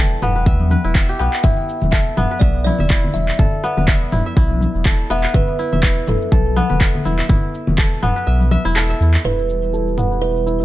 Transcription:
Already playing: E1 B3 E4 A4 B4 E5 G5
0.22 E1 B3, mid tom, high conga, shaker
0.36 B4, shaker
0.46 E2 E5, kick, shaker
0.59 high conga
0.70 B4, high conga, shaker
0.84 E1 E4, shaker
0.95 E5, kick, clap, shaker
1.09 G4, shaker
1.19 B1 B3 G5, shaker
1.33 clap, shaker
1.43 E1 E4 E5, kick, mid tom, low conga, shaker
1.69 shaker
1.82 E1, high conga, low conga, shaker
1.91 A4 E5, kick, clap, shaker
2.17 E1 B3, mid tom, high conga, shaker
2.31 B4, shaker
2.39 B1 D5 E5, kick, high conga, shaker
2.64 E4 D5, high conga, shaker
2.78 E1 E5, low conga, shaker
2.90 E4, kick, clap, shaker
3.04 low conga
3.14 E1 E5, high conga, shaker
3.28 clap, shaker
3.39 E1 A4, kick, mid tom, low conga, shaker
3.64 B3, shaker
3.77 E1 B4, high conga, low conga, shaker
3.88 E5, kick, clap, shaker
4.12 E1 E4, mid tom, high conga, shaker
4.26 E5, shaker
4.36 B1 E4, kick, shaker
4.51 high conga
4.61 high conga, shaker
4.75 E1, shaker
4.85 A4, kick, clap, shaker
5.10 E1 B3 E5, shaker
5.24 B4, clap, shaker
5.34 E1 B4 E5, kick, mid tom, low conga, shaker
5.59 E4, shaker
5.72 E1 E5, high conga, low conga, shaker
5.83 E4, kick, clap, shaker
6.07 E1 A4, mid tom, high conga, shaker
6.22 shaker
6.32 B1 A4, kick, high conga, shaker
6.56 B3, high conga, shaker
6.70 E1 B4, low conga, shaker
6.81 E5, kick, clap, shaker
6.95 low conga
7.05 E1 E4, high conga, shaker
7.19 E5, clap, shaker
7.29 E1 E4, kick, mid tom, low conga, shaker
7.54 shaker
7.67 E1, high conga, low conga, shaker
7.78 A4, kick, clap, shaker
7.93 shaker
8.02 E1 B3, mid tom, high conga, shaker
8.16 B4, shaker
8.27 B1 E5, shaker
8.40 high conga, shaker
8.51 E5, high conga, shaker
8.65 E1 E4, shaker
8.76 A4, clap, shaker
8.90 E5, shaker
9.00 E2, shaker
9.14 clap, shaker
9.24 E1 B2 E3 G3 E4 G4 B4, mid tom, shaker
9.39 shaker
9.49 shaker
9.63 shaker
9.73 A4, shaker
9.88 shaker
9.98 B3, mid tom, shaker
10.11 B4, shaker
10.21 B4 E5, shaker
10.37 shaker
10.46 E4, shaker
10.60 E5, shaker

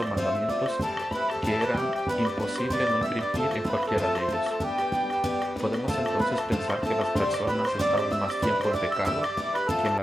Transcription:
0.02 A3 F4 D5, bodhran
0.07 C4, bodhran
0.16 F3 A3 C4 F4 C5, bodhran
0.35 A3 C4 F4 E5
0.49 F3 A3 C4 F4 D5, bodhran
0.66 A3 C4 F4 C5, bodhran
0.79 C3 E3 G3 C4 A4 A5, bodhran
0.84 G4
0.97 C4 G4 A4, bodhran
1.02 G3
1.11 E3 G3 C4 B4 B5, bodhran
1.15 G4
1.28 G4 A4 A5, bodhran
1.33 G3 C4, bodhran
1.43 C3 E3 G3 C4 A4 A5, bodhran
1.47 G4
1.61 C4 G4 B4, bodhran
1.65 G3
1.74 E3 G4 G5, bodhran
1.78 G3 C4 G4
1.93 G4 G5, bodhran
1.98 G3 C4
2.07 G3 B3 B4 B5, bodhran
2.11 D4 G4
2.24 D4 G4 D5 D6, bodhran
2.29 B3
2.38 G3 B3 B4 B5, bodhran
2.42 D4 G4
2.56 B3 D4 G4 C5 C6, bodhran
2.64 bodhran
2.70 G3 B3 D4 G4 D5 D6, bodhran
2.87 D4 G4, bodhran
2.92 B3
3.01 G3 B3 D4 E5 E6, bodhran
3.06 G4
3.19 D4 G4 D5 D6, bodhran
3.23 B3
3.34 F3 A3 C4 F4 A5, bodhran
3.38 A4
3.51 A3 C4 F4, bodhran
3.56 A4
3.64 F3 A3 C4 F4 B5, bodhran
3.69 B4
3.82 A3 C4 F4, bodhran
3.87 A4 A5, bodhran
3.96 F3 A3 C4 F4 A5, bodhran
4.01 A4
4.15 A3 C4 F4 C6, bodhran
4.21 C5
4.28 F3 A3 C4, bodhran
4.32 F4 A4 A5
4.46 A3 C4 F4 A5, bodhran
4.50 A4
4.60 G3 B3 D4 G4 G5, bodhran
4.78 B3 D4 G4, bodhran
4.92 G3 B3 D4 G4, bodhran
5.10 B3 D4 G4, bodhran
5.17 bodhran
5.24 G3 B3 D4 G4, bodhran
5.42 B3 D4 G4, bodhran
5.56 G3 B3 D4 G4, bodhran
5.73 B3 D4 G4, bodhran
5.88 F3 A3 C4 F4 A4 A5, bodhran
6.05 A3 C4 F4 A4 A5, bodhran
6.19 F3 A3 C4 F4 B4 B5, bodhran
6.36 A3 C4 F4 A4 A5, bodhran
6.46 bodhran
6.50 F3 A3 C4 F4 A4 A5, bodhran
6.68 A3 F4 C6, bodhran
6.72 C4 C5
6.82 F3 A3 C4 A5, bodhran
6.86 F4 A4
7.01 A3 C4 F4 A4 A5, bodhran
7.15 G2 D3 G3 C4 D4 G4 C5 C6, bodhran
7.33 G3 C4 D4 G4 D5 D6, bodhran
7.47 G3 C4 D4 G4 B4 B5, bodhran
7.64 G3 C4 D4 G4 C5 C6, bodhran
7.73 bodhran
7.79 G2 D3 G3 C4 D4 G4 D5 D6, bodhran
7.97 G3 C4 D4 G4 D6, bodhran
8.11 G3 C4 D4 G4 E5 E6, bodhran
8.29 G3 C4 D4 G4 D5 D6, bodhran
8.42 C3 E3 G3 D4 G4 B4 B5, bodhran
8.60 D4 G4 C5 C6, bodhran
8.64 G3
8.71 E3 G3 D5 E5 D6, bodhran
8.76 D4 G4
8.91 D4 G4 E5 E6, bodhran
8.96 G3, bodhran
9.05 C3 E3 G3 D4 G4 E5 E6, bodhran
9.22 G3 D4 G4 D5 D6, bodhran
9.37 E3 G3 D4 G4, bodhran
9.54 D4 G4 B4 B5, bodhran
9.59 G3
9.67 F3 A3 C4 F4 A4 A5, bodhran
9.85 A3 C4 F4, bodhran

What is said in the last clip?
o mandamientos que eran imposible no infringir en cualquiera de ellos. Podemos entonces pensar que las personas estaban más tiempo en pecado que en la